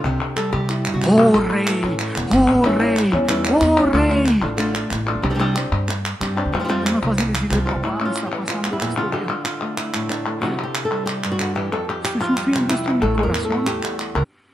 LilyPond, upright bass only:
\new Staff \with { instrumentName = "Upright bass" } { \clef bass \time 4/4 \tempo 4 = 185 c,8 r4 c4~ c16 c4~ c16 | a,,8 r4 a,4 e,,8 g,,8 a,,8 | a,,4. e,4. e,8. e,16 | d,4. a,,4. a,,8. g,16 |
c,4. g,4. g,8. d,16 | f,4. c,4. c,8. c,16 | r1 | r1 |
r1 | r1 | a,,8. e,2 r8. cis,8 | }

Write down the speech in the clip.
Oh rey, oh rey, oh rey. Es más fácil decirle, papá, me está pasando esto, viejo. Estoy sufriendo esto en mi corazón.